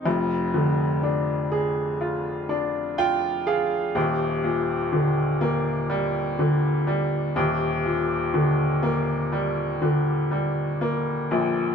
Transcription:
\new Staff \with { instrumentName = "Upright piano" } { \clef bass \time 4/4 \key ees \major \tempo 4 = 62 <f,, f,>8 d8 d'8 aes'8 f'8 d'8 <f' g''>8 <aes' f''>8 | <ees,, ees,>8 bes,8 d8 bes8 g8 d8 g8 <ees,, ees,>8 | bes,8 d8 bes8 g8 d8 g8 bes8 <bes,, bes,>8 | }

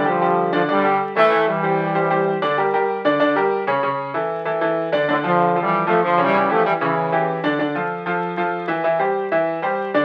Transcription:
<<
  \new Staff \with { instrumentName = "Grand piano" } { \time 4/4 \key d \minor \tempo 4 = 191 <g g' a'>8 <g g' a'>4 <d d' d''>8 <d d' d''>8 <g g' a'>4 <e e' e''>8 | <e e' e''>4 <g g' c''>4 <g g' c''>8 <g g' c''>4 <d d' d''>8 | <g g' bes'>8 <g g' bes'>4 <d d' d''>8 <d d' d''>8 <g g' bes'>4 <cis cis' cis''>8 | <cis cis' cis''>4 <e e' a'>4 <e e' a'>8 <e e' a'>4 <d d' d''>8 |
<d d' d''>8 <f f' a'>4 <f f' a'>4 <f f' a'>4 <cis cis' cis''>8 | <cis cis' cis''>8 <e e' g'>4 <cis cis' cis''>4 <e e' g'>4 <d d' d''>8 | <d d' d''>8 <f f' a'>4 <f f' a'>4 <f f' a'>4 <e e' e''>8 | <e e' e''>8 <g g' c''>4 <e e' e''>4 <g g' c''>4 <d d' d''>8 | }
  \new Staff \with { instrumentName = "Trombone section" } { \clef bass \time 4/4 \key d \minor <d f>4. <d f>8 <d g>4 r8 <e a>8~ | <e a>8 <e g>2. r8 | r1 | r1 |
<a, d>8 <d f>8~ \tuplet 3/2 { <d f>4 <e g>8~ } <e g>8 <f a>8 \tuplet 3/2 { <d f>4 <e g>8~ } | <e g>8 <f a>8 <e g>8 <cis e>2 r8 | r1 | r1 | }
>>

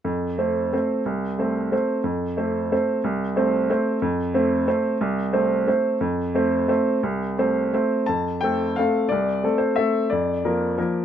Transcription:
\new Staff \with { instrumentName = "Upright piano" } { \time 3/4 \key f \major \tempo 4 = 179 << { r2. | r2. | r2. | r2. |
r2. | r2. | r2. | r2. |
a''4 g''4 f''4 | d''4. c''8 e''4 | d''2. | } \\ { f,4 <a c' c''>4 <a c' c''>4 | c,4 <a c' c''>4 <a c' c''>4 | f,4 <a c' c''>4 <a c' c''>4 | c,4 <a c' c''>4 <a c' c''>4 |
f,4 <a c' c''>4 <a c' c''>4 | c,4 <a c' c''>4 <a c' c''>4 | f,4 <a c' c''>4 <a c' c''>4 | c,4 <a c' c''>4 <a c' c''>4 |
f,4 <a c' a'>4 <a c' a'>4 | c,4 <a c' a'>4 <a c' a'>4 | f,4 <f bes bes'>4 <f bes bes'>4 | } >> }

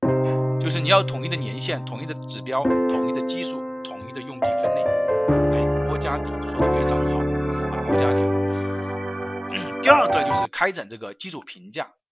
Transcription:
<<
  \new Staff \with { instrumentName = "Grand piano" } { \time 6/8 \key c \minor \tempo 4. = 46 << { r2. | r2 <d'' f''>16 <c'' ees''>16 d''16 <a' c''>16~ | <a' c''>16 r2 r8. | r2 r16 <d'' f''>16 g''16 <g'' b''>16 | } \\ { <c' ees' g' c''>2. | <c' f' a' c''>2. | <d' ees' f' aes' d''>4. <d' e' fis' a' c''>4. | <d' g' b' d''>2. | } >> }
  \new Staff \with { instrumentName = "Grand piano" } { \clef bass \time 6/8 \key c \minor c4. r4. | r2. | d4. d4. | g,4. r4. | }
  \new Staff \with { instrumentName = "Tonewheel organ" } { \time 6/8 \key c \minor r2. | r2. | d'2.~ | d'2. | }
  \new Staff \with { instrumentName = "Tonewheel organ" } { \time 6/8 \key c \minor r2. | r2. | <aes f'>4. <fis a c' a'>4. | <b g'>2. | }
  \new Staff \with { instrumentName = "Fingered electric bass" } { \clef bass \time 6/8 \key c \minor r2. | r2. | d,4. d,4. | r2. | }
>>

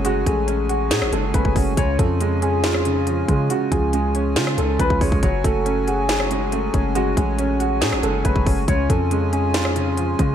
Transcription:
<<
  \new Staff \with { instrumentName = "Grand piano" } { \time 4/4 \key fis \minor \tempo 4 = 139 fis'8 gis'2 a'8 b'8 r8 | cis''8 a'4 gis'2~ gis'8 | fis'8 gis'2 a'8 b'8 cis''8 | cis''8 a'4 gis'2~ gis'8 |
fis'8 gis'2 a'8 b'8 r8 | cis''8 a'4 gis'2~ gis'8 | }
  \new Staff \with { instrumentName = "Harmonium" } { \time 4/4 \key fis \minor << { <fis fis' gis''>1 | <cis eis'>1~ | <cis eis'>1 | <fis fis'>1~ |
<fis fis'>1 | <cis eis' gis''>1 | } \\ { cis'1~ | cis'1~ | cis'1 | cis'1~ |
cis'1 | cis'1 | } >> }
  \new Staff \with { instrumentName = "Felt piano" } { \time 4/4 \key fis \minor <gis a cis' gis'>8 a8 cis'8 fis'8 gis'8 gis8 a8 cis'8 | cis8 eis8 gis8 cis'8 eis'8 cis8 eis8 gis8 | cis8 eis8 gis8 cis'8 eis'8 cis8 eis8 gis8 | fis8 a8 cis'8 fis'8 gis'8 gis8 a8 cis'8 |
gis8 a8 cis'8 fis'8 gis'8 gis8 a8 cis'8 | cis8 eis8 gis8 cis'8 eis'8 cis8 eis8 gis8 | }
  \new Staff \with { instrumentName = "808-style bass" } { \clef bass \time 4/4 \key fis \minor fis,,8 a,,4. a,16 a,,16 fis,,8 fis,,16 fis,,16 fis,,8 | cis,8 eis,2. cis8 | r8 cis,4. cis8 cis,8 cis,16 cis,16 cis,16 cis,16 | fis,,8 fis,,2. fis,,8~ |
fis,,8 a,,4. a,16 a,,16 fis,,8 fis,,16 fis,,16 fis,,8 | cis,8 eis,2. cis8 | }
  \new DrumStaff \with { instrumentName = "Drums" } \drummode { \time 4/4 hh8 <hh bd>8 hh8 hh8 <hh sn>16 ss16 hh8 <hh bd>16 bd16 <hho bd>8 | <hh bd>8 <hh bd>8 hh8 hh8 <hh sn>16 ss16 hh8 hh8 <hh bd>8 | hh8 <hh bd>8 hh8 hh8 <hh sn>16 ss16 hh8 <hh bd>16 bd16 <hho bd>16 bd16 | <hh bd>8 <hh bd>8 hh8 hh8 <hh sn>16 ss16 hh8 hh8 <hh bd>8 |
hh8 <hh bd>8 hh8 hh8 <hh sn>16 ss16 hh8 <hh bd>16 bd16 <hho bd>8 | <hh bd>8 <hh bd>8 hh8 hh8 <hh sn>16 ss16 hh8 hh8 <hh bd>8 | }
>>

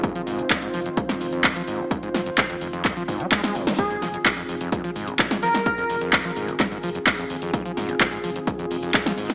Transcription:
<<
  \new Staff \with { instrumentName = "Digital synth lead" } { \time 4/4 \key f \minor \tempo 4 = 128 r1 | r1 | aes'16 r2. r16 bes'16 bes'16 | bes'16 bes'16 r2. r8 |
r1 | }
  \new Staff \with { instrumentName = "Analog synth pad" } { \time 4/4 \key f \minor <ees c' f' c''>1~ | <ees c' f' c''>1 | <ees c' f' aes'>1~ | <ees c' f' aes'>1~ |
<ees c' f' aes'>1 | }
  \new Staff \with { instrumentName = "Acid bass" } { \clef bass \time 4/4 \key f \minor f,16 f16 aes,16 f,,16 f,16 aes,16 f16 f,16 f,16 f,16 f,16 f,16 f,16 f16 aes,16 f,,16 | f,16 aes,16 f16 f,16 f,16 f,16 f,16 f,16 f,16 f16 aes,16 aes16 aes16 aes16 f,16 f16 | f,16 aes,16 f16 f,16 f,16 f,16 f,16 f,16 f,16 f16 aes,16 f,,16 f,16 aes,16 f16 f,16 | f,16 f,16 f,16 f,16 f,16 f16 aes,16 f,,16 f,16 aes,16 f16 f,16 f,16 f,16 f,16 f,16 |
f,16 f16 aes,16 f,,16 f,16 aes,16 f16 f,16 f,16 f,16 f,16 f,16 r16 f16 aes,16 f,,16 | }
  \new Staff \with { instrumentName = "Analog synth bass" } { \clef bass \time 4/4 \key f \minor r8 f,,8 r8 f,,8 r8 f,,8 r8 ees,,8 | r8 f,,8 r8 f,,8 r8 f,,8 r8 f,,8 | r8 f,,8 r8 f,,8 r8 f,,8 r8 ees,,8 | r8 f,,8 r8 f,,8 r8 f,,8 r8 ees,,8 |
r8 f,,8 r8 f,,8 r8 f,,8 r8 ees,,8 | }
  \new DrumStaff \with { instrumentName = "Drums" } \drummode { \time 4/4 <hh bd>16 hh16 hho16 hh16 <hc hh bd>16 hh16 hho16 hh16 <hh bd>16 <hh sn>16 hho16 hh16 <hc hh bd>16 hh16 hho8 | <hh bd>16 hh16 <hho sn>16 hh16 <hc hh bd>16 hh16 hho16 hh16 <hc hh bd>16 hh16 <hho bd>16 hh16 <hc hh bd>16 <hh sn>16 hho16 <hh sn>16 | <hh bd>16 hh16 <hho sn>16 hh16 <hc hh bd>16 hh16 hho16 hh16 <hh bd>16 hh16 hho16 hh16 <hc hh bd>16 <hh sn>16 hho16 <hh sn>16 | <hh bd>16 hh16 hho16 hh16 <hc hh bd>16 hh16 hho16 hh16 <hc hh bd sn>16 hh16 hho16 hh16 <hc hh bd>16 hh16 hho16 hh16 |
<hh bd>16 hh16 <hho sn>16 hh16 <hc hh bd>16 hh16 hho16 hh16 <hh bd>16 hh16 hho16 hh16 <hc hh bd>16 <hh sn>16 hho16 <hh sn>16 | }
>>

